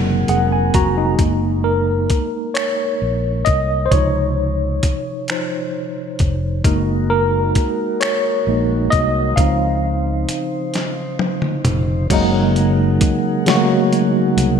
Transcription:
Already playing: F#1 C3 F#3 G#3 A#3 C4 D#4 G#4 A#4 F#5
0.28 F1 G#4 F#5, closed hi-hat
0.52 G#5
0.74 F1 F#4 A#5, kick, closed hi-hat
0.98 D#4
1.19 F#1 G#3 A#3 D#4, kick, closed hi-hat
1.64 A#4
2.10 muted fingered electric bass stroke, kick, closed hi-hat
2.54 C#5, finger snap, closed hi-hat
3.02 A#1
3.45 C2 D#5, kick, closed hi-hat
3.86 C5
3.91 C#2 C3 F3 D#4 C#5, kick, closed hi-hat
4.83 muted fingered electric bass stroke, kick, closed hi-hat
5.28 F3 D#4 C5, finger snap, closed hi-hat
6.19 F1, kick, closed hi-hat
6.64 F#1 G#3 A#3 D#4 F#4 A#4, kick, closed hi-hat
7.10 A#4
7.55 muted fingered electric bass stroke, kick, closed hi-hat
8.01 C#5, finger snap, closed hi-hat
8.47 A#1 G#3 A#3 D#4
8.90 C2 D#5, kick, closed hi-hat
9.36 C#2 C#3 F3 C4 D#4 C5 F5, kick, closed hi-hat
10.29 closed hi-hat
10.74 snare, closed hi-hat
11.19 high tom
11.42 mid tom
11.65 F1, closed hi-hat, mid tom
12.10 F#1 C#3 F#3 G#3 A#3 D#4 G#4 A#4 F#5, kick, closed hi-hat, crash
12.56 closed hi-hat
13.01 kick, closed hi-hat
13.46 C#3 F#3 G#3 A3, snare, closed hi-hat
13.50 F#4
13.55 A#3
13.93 closed hi-hat
14.37 C2, closed hi-hat

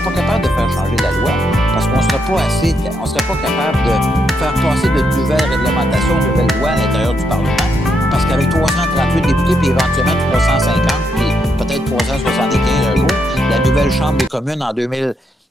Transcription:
Already playing: F3 D4 G4 A4 D5
0.03 shaker
0.13 F1 F3 D4, shaker
0.18 G4 A4
0.30 shaker
0.43 F1 C5, kick, shaker
0.58 high conga, shaker
0.72 shaker
0.85 shaker
0.98 B4, finger snap, kick, shaker
1.13 shaker
1.25 F3 D4 G4 A4, high conga, low conga, shaker
1.39 shaker
1.51 A1 A3 C4 G4 A4 B4, kick, shaker
1.56 C5 D5
1.68 shaker
1.81 G4, shaker
1.95 A1, high conga, shaker
2.09 finger snap, kick, shaker
2.23 shaker
2.34 A1 A3 G4 B4, shaker
2.41 D5
2.50 shaker
2.64 E1, kick, shaker
2.78 high conga, shaker
2.92 shaker
3.05 low conga, shaker
3.19 A4, finger snap, kick, shaker
3.33 low conga, shaker
3.45 A3 G4 B4 D5, high conga, shaker
3.61 shaker
3.71 C2 C3 G3 A3 C4 E4 G4, kick, shaker
3.76 E4 A4
3.89 shaker
4.02 shaker
4.14 C2, high conga, shaker
4.29 A4, finger snap, kick, shaker
4.43 shaker
4.53 C2 C3 C4, shaker
4.58 E4 A4
4.70 shaker
4.84 C2 C5, kick, shaker
4.97 high conga, shaker
5.11 shaker
5.25 shaker
5.39 B4, finger snap, kick, shaker
5.53 shaker
5.65 C3 C4 E4 A4, high conga, low conga, shaker
5.81 shaker
5.91 C2 C3 C4 C5, kick, shaker
5.95 E4 A4
6.08 shaker
6.21 shaker
6.35 C2, high conga, shaker
6.49 E5, finger snap, kick, shaker
6.63 shaker
6.73 C2 C3 C4, shaker
6.78 E4 A4
6.91 shaker
7.04 kick, shaker
7.18 high conga, shaker
7.31 G1, shaker
7.43 C3 C4, low conga, shaker
7.47 E4 A4
7.58 A1, finger snap, kick, shaker
7.73 low conga, shaker
7.86 A4, high conga, shaker
8.00 G1, shaker
8.11 F1 F3 D4 G4 A4, kick, shaker
8.16 G4 A4
8.29 shaker
8.41 claves, shaker
8.55 F1, high conga, shaker
8.68 D5, finger snap, kick, shaker
8.83 claves, shaker
8.93 F1 F3 D4, shaker
8.98 G4 A4
9.10 shaker
9.23 F1 C5, kick, claves, shaker
9.38 high conga, shaker
9.51 shaker
9.61 B4
9.66 claves, shaker
9.79 D5, finger snap, kick, shaker
9.93 shaker
10.04 F3 D4 G4 A4, high conga, low conga, claves, shaker
10.20 shaker
10.31 A1 A3 C4 G4 A4 E5, kick, shaker
10.36 C5 D5
10.48 claves, shaker
10.62 C5, shaker
10.75 A1, high conga, shaker
10.89 finger snap, kick, claves, shaker
11.04 shaker
11.13 A1 A3 G4 B4
11.17 D5, shaker
11.30 claves, shaker
11.44 E1, kick, shaker
11.58 high conga, shaker
11.72 claves, shaker
11.86 low conga, shaker
11.99 finger snap, kick, shaker
12.13 low conga, claves, shaker
12.25 A3 G4 A4 B4 D5, high conga, shaker
12.41 shaker
12.50 C3 C4, claves
12.54 C2 C3 G3 E4 A4, kick, shaker
12.68 shaker
12.82 shaker
12.96 C2, high conga, claves, shaker
13.09 D5, finger snap, kick, shaker
13.24 shaker
13.34 C2 C3 C4 C5, claves, shaker
13.39 E4 A4
13.51 shaker
13.64 C2, kick, shaker
13.78 high conga, claves, shaker
13.92 shaker
14.06 shaker
14.19 finger snap, kick, claves, shaker

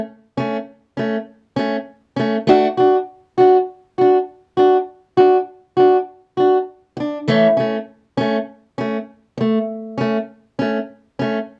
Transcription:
0.37 A3 C#4
0.97 A3 C#4
1.56 A3 C#4
2.16 A3 C#4
2.47 A3 D4 F#4
2.78 D4 F#4
3.38 D4 F#4
3.98 D4 F#4
4.57 D4 F#4
5.17 D4 F#4
5.77 D4 F#4
6.37 D4 F#4
6.97 D4, muted steel-string acoustic guitar stroke
7.28 E3 A3 C#4
7.57 A3 C#4
8.17 A3 C#4
8.78 A3 C#4
9.38 A3, muted steel-string acoustic guitar stroke
9.98 A3 C#4
10.59 A3 C#4
11.19 A3 C#4

